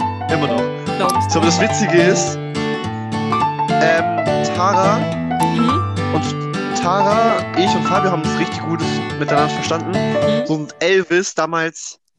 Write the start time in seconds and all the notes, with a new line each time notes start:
0.00 G2 A5
0.21 F#5
0.29 D3 G3 B3 G4 E5
0.47 B3 G4 D5
0.58 D3 B4
0.86 D3 G3 B3 G4
1.03 B3 G4 D6
1.14 G2 A5
1.31 G#5
1.41 F3 A#3 D4 G4 G5
1.59 D4 G4 E5
1.69 D3 G5
1.88 E5
1.97 F3 A#3 D4 F4 G4 D5
2.16 D4 G4
2.27 D3
2.55 D3 A3 D4 F#4
2.74 D4 F#4
2.84 A2
3.12 D3 A3 D4 F#4
3.30 D4 F#4 D6
3.40 D3 A5
3.59 A5
3.68 D3 A3 D4 F#4 F5
3.87 D4 F#4 E5
3.98 A2 F5
4.18 E5
4.26 D3 A3 D4 F#4 D5
4.44 D4 F#4
4.55 A2
4.73 A5
4.83 E3 A3 C#4 E4 E5
5.01 C#4 E4 E5
5.12 E2
5.31 F#5
5.40 E3 A3 C#4 E4 A5
5.58 C#4 E4 E6
5.68 G2 D6
5.96 D3 G3 B3 G4
6.15 B3 G4
6.25 D3
6.53 D3 G3 B3 G4
6.71 B3 G4
6.82 D3
7.00 A5
7.10 D3 A3 D4 F#4 E5
7.28 D4 F#4 E5
7.39 A2
7.56 F#5
7.66 D3 A3 D4 F#4 A5
7.85 D4 F#4 E6
7.95 D3 F#5 D6
8.24 D3 A3 D4 F#4
8.42 D4 F#4
8.52 A2
8.81 D3 A3 D4 F#4
8.99 D4 F#4
9.10 D3
9.28 E5
9.32 F5
9.36 D3 A3 D4 F#4 F#5
9.56 D4 F#4
9.65 A2
9.93 D3 A3 D4 F#4 E5
10.11 D4 F#4 D5
10.22 D3 A3 D4 F#4 D5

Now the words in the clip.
immer noch. Glaube ich So, aber dir. das Witzige ist, ähm, Tara Mhm. Und Tara, ich und Fabio haben uns richtig gut miteinander verstanden. Mhm. So, und Elvis damals